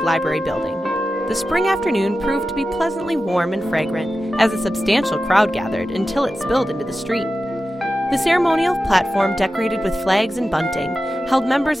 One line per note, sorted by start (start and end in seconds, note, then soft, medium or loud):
0.00 0.53 F3 medium
0.00 0.50 C4 medium
0.00 0.49 E4 medium
0.00 0.47 A4 medium
0.00 0.84 C5 loud
0.48 0.84 C4 soft
0.48 0.84 E4 soft
0.48 0.84 A4 medium
0.83 2.22 G3 medium
0.83 2.23 D4 medium
0.83 2.24 F4 medium
0.83 1.50 C5 medium
0.87 2.25 A#4 medium
1.54 2.22 A#4 medium
2.23 3.28 G3 medium
2.23 3.28 D4 medium
2.23 3.27 F4 medium
2.23 3.24 A#4 medium
2.23 3.29 A#4 medium
3.27 3.62 F3 medium
3.27 3.63 C4 medium
3.27 3.63 E4 medium
3.61 5.00 A2 loud
3.61 5.01 F3 medium
3.61 5.03 C4 loud
3.66 5.03 E4 loud
4.33 5.05 D5 medium
5.01 6.07 A2 medium
5.01 6.07 F3 medium
5.01 6.07 C4 medium
5.01 6.05 E4 medium
5.01 6.47 C5 medium
6.06 6.41 G3 soft
6.06 6.42 A#3 soft
6.06 6.42 E4 medium
6.40 7.80 C3 medium
6.40 7.81 G3 medium
6.40 7.82 A#3 medium
6.40 7.14 D5 medium
6.45 7.83 E4 medium
7.11 7.84 E5 medium
7.81 8.86 C3 medium
7.81 8.86 G3 medium
7.81 8.86 A#3 medium
7.81 8.86 E4 medium
7.81 8.47 G5 loud
8.50 9.13 G5 loud
8.86 9.19 G3 soft
8.86 9.21 A#3 soft
8.86 9.21 E4 medium
9.14 9.21 G5 medium
9.20 10.60 F3 medium
9.20 10.60 C4 medium
9.20 9.36 F5 loud
9.25 10.62 A4 medium
9.55 10.21 E5 medium
10.60 11.69 F3 medium
10.60 11.66 C4 medium
10.60 11.63 A4 medium
10.60 10.97 F5 loud
10.96 11.70 E5 loud
11.65 11.70 E4 soft
11.65 11.70 A4 medium